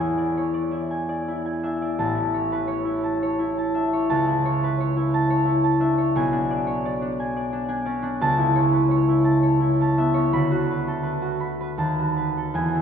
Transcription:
harp
Already playing: E2 E5 G#5
0.01 E4
0.17 D5
0.37 C#5
0.54 D5
0.71 E4
0.91 G#5
1.09 D5
1.28 E4
1.46 G#5
1.63 D4 E5
1.82 D5
1.99 A1 A5
2.15 E4
2.34 C#5
2.52 B4
2.67 C#5
2.85 E4
3.04 A5
3.23 C#5
3.39 E4
3.58 A5
3.74 D4 E5
3.93 C#5
4.10 C#2 A5
4.28 E4
4.45 C#5
4.63 B4
4.80 C#5
4.96 E4
5.14 A5
5.30 C#5
5.45 E4
5.64 A5
5.80 D4 E5
5.98 C#5
6.15 B1 G#5
6.32 D4
6.51 D5
6.67 C#5
6.85 D5
7.02 D4
7.20 G#5
7.36 D5
7.53 D4
7.68 D4 G#5
7.85 C#4 D5
8.02 D4
8.21 C#2 A5
8.39 E4
8.55 C#5
8.72 B4
8.91 C#5
9.09 E4
9.24 A5
9.43 C#5
9.60 E4
9.81 C#4 A5
9.98 B3 E5
10.14 C#4 C#5
10.33 D2 B5
10.51 F#4
10.71 B4
10.88 A4
11.03 B4
11.22 F#4
11.40 B5
11.61 B4
11.78 D#2 A5
11.99 F#4
12.17 B4
12.37 A4
12.54 E2 G#5
12.75 E4

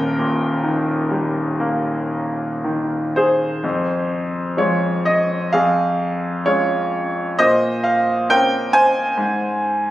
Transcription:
grand piano
Already playing: D#1 D#2 A#4 G5
0.18 A#2
0.64 D#3
1.11 G3
1.60 A#3
2.64 D#3
3.16 G#4 C5
3.64 F2
4.57 F3 G#3 F4 C#5
5.05 D#5
5.53 F2 G#4 F5
6.46 G#3 C#4 F4 C#5
7.39 A#2 C5 D#5
7.84 F5
8.29 C4 C#4 A#4 G5
8.73 C5 G#5
9.17 G#2

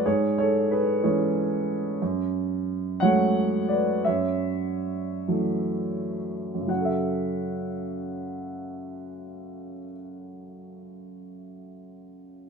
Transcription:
grand piano
0.06 G#2 G#4 C#5
0.38 A4 C#5
0.71 G#4 B4
1.03 E3 G#3 C#4 G#4 C#5
2.02 F#2
3.00 F#3 G#3 A3 C#5 F#5
3.68 B4 D5
4.05 F#2 C#5 E5
5.28 E3 F#3 A3
6.55 F#2
6.61 C#3
6.67 F#3 F#5
6.73 C#4
6.79 A4
6.85 E5

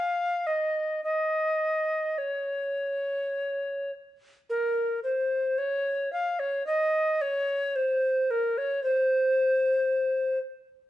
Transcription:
recorder
Already playing: F5
0.47 D#5
1.04 D#5
2.18 C#5
4.50 A#4
5.04 C5
5.58 C#5
6.13 F5
6.39 C#5
6.67 D#5
7.21 C#5
7.76 C5
8.31 A#4
8.58 C#5
8.84 C5

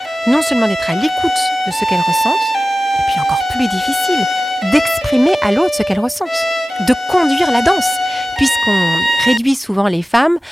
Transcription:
violin
0.05 E5
0.92 F#5
1.74 A5
2.55 G5
3.41 F#5
4.62 E5
5.04 D5
6.28 E5
6.73 F#5
8.39 A#5

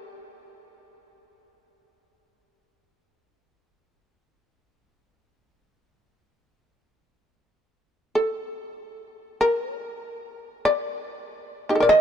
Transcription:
shamisen
Already playing: G4
8.15 A4
9.41 A#4
9.80 D5
10.65 D5
11.43 A#4
11.69 D#4 G4
11.75 A4
11.80 A#4 D5
11.89 D#5

